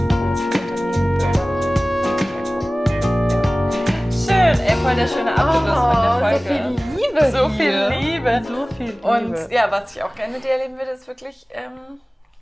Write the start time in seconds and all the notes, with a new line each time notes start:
Already playing: G#3 A#3 C#4 F4 G#4 A#4
0.09 F#1 A#3 C#4 F4 A#4, kick, closed hi-hat
0.37 snare, maracas
0.52 finger snap, snare, closed hi-hat, maracas
0.55 finger snap
0.77 maracas
0.93 F#1, closed hi-hat, maracas
1.20 F4 A#4, maracas
1.24 C#4
1.33 F1 B3 D#4 F4 C#5, kick, closed hi-hat, maracas
1.38 G#4
1.62 maracas
1.76 kick, closed hi-hat, maracas
2.03 B3 D#4 F4 G#4, snare, closed hi-hat, maracas
2.18 finger snap, snare, closed hi-hat, maracas
2.21 finger snap
2.45 maracas
2.60 D5, muted fingered electric bass stroke, closed hi-hat
2.86 G#1 G#4, kick, closed hi-hat, maracas
2.91 B3 D#4
3.02 A#1 A#3 D4 F#4 G#4, closed hi-hat, maracas
3.30 maracas
3.44 F#1 A#3 D4 F#4 A#4, kick, closed hi-hat
3.70 snare, closed hi-hat, maracas
3.86 A#1, finger snap, muted clean electric guitar stroke, snare, closed hi-hat, maracas
3.89 finger snap
4.12 maracas
4.28 A#1 A#3 D4 G#4, closed hi-hat, maracas
4.54 kick, closed hi-hat, maracas
4.68 D#2 C#4 F4 F#4 A#4, kick, crash
5.10 C#4 F4 F#4 C#5, closed hi-hat
5.36 C#2, kick, cross-stick, closed hi-hat
5.52 cross-stick, closed hi-hat
5.94 F#2, kick, closed hi-hat
6.23 F#3 C#4 F4
6.35 closed hi-hat
6.77 D#2 F#3 C#4 F4, kick, closed hi-hat
7.19 C#2, cross-stick, closed hi-hat
7.60 F#3 C#4 F4, closed hi-hat
7.89 F1
8.02 A#1 C#4 E4 G#4 A#4, kick, closed hi-hat
8.43 C#4 E4 G#4 C5, closed hi-hat
8.53 C#5
8.71 B1, kick, cross-stick
8.86 cross-stick, closed hi-hat
9.27 A#1, kick, closed hi-hat
9.56 C#4 G#4 A#4
9.68 D#2 B3 C#4 F4 A#4, closed hi-hat
9.78 G4
10.11 G2 C#4 G4 B4, closed hi-hat
10.39 D#3, cross-stick
10.53 C4 F#4 B4, cross-stick, closed hi-hat
10.64 C#4 G4
10.81 D#2
10.95 A#1, closed hi-hat